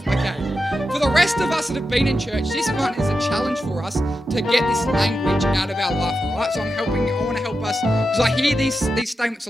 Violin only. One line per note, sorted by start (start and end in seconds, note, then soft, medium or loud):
2.50 2.65 A#4 medium
2.66 2.70 A4 medium
2.73 2.77 G4 medium
2.82 2.89 F#4 medium
2.98 3.59 D4 medium
4.45 4.82 A#3 medium
4.86 4.90 C4 medium
4.95 5.71 D4 medium
5.73 5.92 G5 medium
5.90 6.38 F#5 medium
6.39 6.57 E5 medium
6.55 6.89 D5 medium
6.87 7.52 B4 medium
7.67 7.85 F#5 medium
7.84 8.34 E5 medium
8.33 8.51 D5 medium
8.49 8.82 C5 medium
8.83 9.02 A4 medium